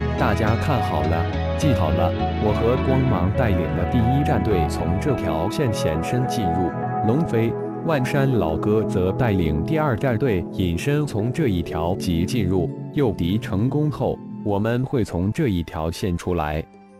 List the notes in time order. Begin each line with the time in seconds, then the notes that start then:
Already playing: D#2 B2 E3 G#3 B3 E4 F#4 G#4 D#5
0.15 E2 E4 G#4
0.21 B3
0.45 F#2 C#3 F#3 A3 E4 F#4
0.76 F#2
1.04 F#2 D#4
1.33 E2 C#4
1.62 F#2 C#4
1.91 F#2
2.19 E2 F#4
2.48 D#2 E4
2.77 E2 B2 E3 G#3 E4 G#4
3.06 E2
3.35 E2 C#4
3.64 D#2 B3
3.92 E2 B3
4.22 E2
4.51 D#2 F#4
4.79 D#2 E4
5.07 B2 E3 G#3 E4
5.66 C#4
5.95 B3
6.24 B3
6.82 F#4
7.11 E4
9.70 C#3 F#3 A3 F#4
12.00 B2 E3 G#3 G#4